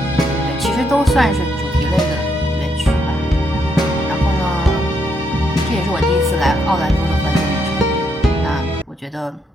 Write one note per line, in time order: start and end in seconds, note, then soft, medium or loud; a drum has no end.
0.00 1.03 C#2 loud
0.00 1.04 C#3 medium
0.00 0.13 B3 medium
0.00 1.05 B3 medium
0.00 0.13 C#4 medium
0.00 0.13 E4 medium
0.00 1.04 E4 medium
0.00 0.13 G#4 medium
0.00 1.04 G#4 medium
0.00 0.14 B4 medium
0.00 0.60 B4 medium
0.00 1.04 G#5 medium
0.18 1.03 B3 medium
0.18 1.03 C#4 medium
0.18 1.03 E4 medium
0.18 1.03 G#4 medium
0.18 1.03 C#5 loud
0.18 snare loud
0.63 1.09 A#4 medium
0.63 floor tom medium
1.07 1.70 D#2 loud
1.07 2.85 B2 medium
1.07 2.38 D#3 medium
1.07 2.85 G#3 medium
1.07 8.20 D#4 medium
1.07 2.78 D#4 medium
1.07 2.78 G#4 medium
1.07 2.83 B4 medium
1.07 2.78 B4 medium
1.07 1.98 B4 medium
1.07 2.83 B5 medium
1.07 kick loud
1.07 floor tom loud
1.74 2.38 D#2 medium
1.74 floor tom medium
1.97 3.28 D#5 loud
1.97 snare loud
2.41 2.83 D#2 medium
2.86 3.28 D#2 medium
2.86 4.17 A#2 medium
2.86 8.20 C#3 medium
2.86 8.19 G3 medium
2.86 3.72 A#3 medium
2.86 3.72 C#4 medium
2.86 3.72 D#4 medium
2.86 6.86 G4 medium
2.86 3.72 G4 medium
2.86 3.72 C#5 medium
2.86 6.86 A#5 medium
2.86 kick medium
2.86 floor tom medium
3.32 4.17 D#2 medium
3.32 kick medium
3.54 floor tom medium
3.77 4.62 A#3 medium
3.77 4.62 C#4 medium
3.77 4.62 D#4 medium
3.77 4.62 G4 medium
3.77 4.62 C#5 medium
3.77 snare loud
4.21 4.66 C#2 medium
4.21 floor tom medium
4.66 5.29 D#2 loud
4.66 6.36 A#2 medium
4.66 6.36 C#4 medium
4.66 6.36 D#4 medium
4.66 6.36 G4 medium
4.66 5.52 G4 loud
4.66 6.36 D#5 medium
4.66 kick loud
4.66 floor tom loud
5.33 5.96 D#2 medium
5.33 floor tom medium
5.56 snare loud
6.00 6.85 D#2 medium
6.00 7.81 B4 medium
6.45 7.75 A#2 medium
6.45 7.30 G3 medium
6.45 7.30 C#4 medium
6.45 7.30 D#4 medium
6.45 7.30 G4 medium
6.45 7.30 C#5 medium
6.45 floor tom medium
6.89 8.20 D#2 loud
6.89 8.21 G4 medium
6.89 8.21 G5 loud
6.89 kick medium
7.13 floor tom medium
7.34 8.20 G3 medium
7.34 8.20 C#4 medium
7.34 8.19 D#4 medium
7.34 8.20 G4 medium
7.34 8.20 D#5 medium
7.34 snare loud
7.79 8.24 A#4 medium
7.79 floor tom medium
8.23 8.82 E2 loud
8.23 8.82 B2 medium
8.23 8.82 G#3 medium
8.23 8.82 B3 medium
8.23 8.82 E4 medium
8.23 8.82 G#4 medium
8.23 8.82 E5 medium
8.23 kick loud
8.23 floor tom loud